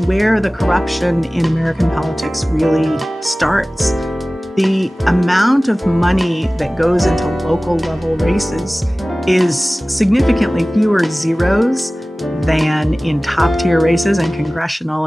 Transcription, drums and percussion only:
0.02 kick, closed hi-hat
0.20 closed hi-hat
0.44 closed hi-hat
0.60 kick, closed hi-hat
1.01 closed hi-hat
1.23 closed hi-hat
1.40 closed hi-hat
1.44 cross-stick
1.65 cross-stick
1.80 kick, closed hi-hat
2.03 cross-stick, closed hi-hat
2.19 closed hi-hat
2.43 kick
2.59 closed hi-hat
2.84 closed hi-hat
2.99 cross-stick, closed hi-hat
3.23 closed hi-hat
3.40 closed hi-hat
3.64 closed hi-hat
3.80 kick, closed hi-hat
4.03 closed hi-hat
4.21 closed hi-hat
4.43 closed hi-hat
4.60 closed hi-hat
4.64 cross-stick
4.83 closed hi-hat
5.00 kick, closed hi-hat
5.23 closed hi-hat
5.39 closed hi-hat
5.62 closed hi-hat
5.79 closed hi-hat
6.03 kick, closed hi-hat
6.19 cross-stick, closed hi-hat
6.42 kick, closed hi-hat
6.59 closed hi-hat
6.83 closed hi-hat
6.99 kick, closed hi-hat
7.22 closed hi-hat
7.40 closed hi-hat
7.62 closed hi-hat
7.79 closed hi-hat
7.83 cross-stick
8.02 closed hi-hat
8.19 kick, closed hi-hat
8.42 closed hi-hat
8.59 closed hi-hat
8.82 kick, closed hi-hat
8.99 closed hi-hat
9.23 closed hi-hat
9.39 cross-stick, closed hi-hat
9.62 closed hi-hat
9.79 closed hi-hat
10.03 closed hi-hat
10.19 kick, closed hi-hat
10.42 closed hi-hat
10.60 closed hi-hat
10.82 closed hi-hat
10.99 closed hi-hat
11.03 cross-stick
11.22 closed hi-hat
11.40 kick, closed hi-hat
11.62 closed hi-hat
11.79 closed hi-hat
12.02 closed hi-hat
12.19 closed hi-hat
12.43 kick, closed hi-hat
12.59 cross-stick, closed hi-hat
12.82 kick, closed hi-hat
12.99 closed hi-hat
13.23 closed hi-hat
13.40 kick, closed hi-hat
13.80 closed hi-hat
14.03 closed hi-hat
14.20 closed hi-hat
14.24 cross-stick
14.45 cross-stick

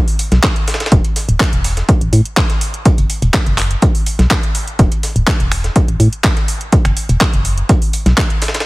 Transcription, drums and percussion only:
0.08 open hi-hat
0.19 closed hi-hat, open hi-hat
0.32 snare, closed hi-hat
0.43 kick, snare, clap, closed hi-hat
0.56 closed hi-hat
0.68 snare, closed hi-hat, open hi-hat
0.74 snare, closed hi-hat
0.80 snare, closed hi-hat
0.86 snare, closed hi-hat
0.92 kick, closed hi-hat
1.04 closed hi-hat
1.16 snare, closed hi-hat, open hi-hat
1.29 closed hi-hat
1.40 kick, snare, clap, closed hi-hat
1.53 closed hi-hat
1.64 open hi-hat
1.77 snare, closed hi-hat
1.89 kick, closed hi-hat
2.01 closed hi-hat
2.13 closed hi-hat, open hi-hat
2.25 closed hi-hat
2.37 kick, snare, clap, closed hi-hat
2.50 snare, closed hi-hat
2.61 closed hi-hat, open hi-hat
2.74 closed hi-hat
2.85 kick, closed hi-hat
2.98 closed hi-hat
3.10 closed hi-hat, open hi-hat
3.22 closed hi-hat
3.34 kick, snare, clap, closed hi-hat
3.46 closed hi-hat
3.58 clap, closed hi-hat, open hi-hat
3.71 closed hi-hat
3.82 kick, closed hi-hat
3.95 open hi-hat
4.06 closed hi-hat, open hi-hat
4.19 snare, closed hi-hat
4.31 kick, snare, clap, closed hi-hat
4.43 closed hi-hat
4.55 closed hi-hat, open hi-hat
4.68 closed hi-hat
4.79 kick, closed hi-hat
4.92 closed hi-hat
5.03 snare, closed hi-hat, open hi-hat
5.16 closed hi-hat
5.27 kick, snare, clap, closed hi-hat
5.40 closed hi-hat
5.52 finger snap, open hi-hat
5.64 snare, closed hi-hat
5.76 kick, closed hi-hat
5.88 closed hi-hat
6.00 closed hi-hat, open hi-hat
6.13 closed hi-hat
6.24 kick, snare, clap, closed hi-hat
6.37 snare, closed hi-hat
6.48 closed hi-hat, open hi-hat
6.61 closed hi-hat
6.72 kick, closed hi-hat
6.85 finger snap, closed hi-hat
6.97 closed hi-hat, open hi-hat
7.09 closed hi-hat
7.21 kick, snare, clap, closed hi-hat
7.33 closed hi-hat
7.45 closed hi-hat, open hi-hat
7.58 closed hi-hat
7.69 kick, closed hi-hat
7.82 open hi-hat
7.93 closed hi-hat, open hi-hat
8.06 snare, closed hi-hat
8.18 kick, snare, clap, closed hi-hat
8.30 closed hi-hat
8.42 snare, closed hi-hat, open hi-hat
8.48 snare, closed hi-hat
8.54 snare, closed hi-hat
8.60 snare, closed hi-hat

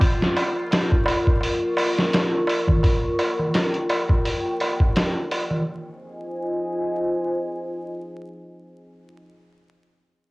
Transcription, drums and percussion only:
0.01 kick, open hi-hat, darbuka tek
0.21 snare, darbuka tek
0.37 open hi-hat, darbuka tek
0.56 darbuka tek
0.71 snare, open hi-hat, darbuka tek
0.92 kick, darbuka tek
1.06 open hi-hat, darbuka tek
1.26 kick, darbuka tek
1.41 open hi-hat, darbuka tek
1.61 darbuka tek
1.77 open hi-hat, darbuka tek
1.98 snare, darbuka tek
2.13 snare, open hi-hat, darbuka tek
2.33 darbuka tek
2.47 open hi-hat, darbuka tek
2.67 kick, darbuka tek, darbuka dum
2.83 kick, open hi-hat, darbuka tek
3.03 darbuka tek
3.19 open hi-hat, darbuka tek
3.39 darbuka tek, darbuka dum
3.54 snare, open hi-hat, darbuka tek
3.74 closed hi-hat, darbuka tek
3.89 open hi-hat, darbuka tek
4.09 kick, darbuka tek
4.25 open hi-hat, darbuka tek
4.46 darbuka tek
4.60 open hi-hat, darbuka tek
4.80 kick, darbuka tek
4.96 snare, open hi-hat, darbuka tek
5.16 darbuka tek
5.31 open hi-hat, darbuka tek
5.50 darbuka tek, darbuka dum

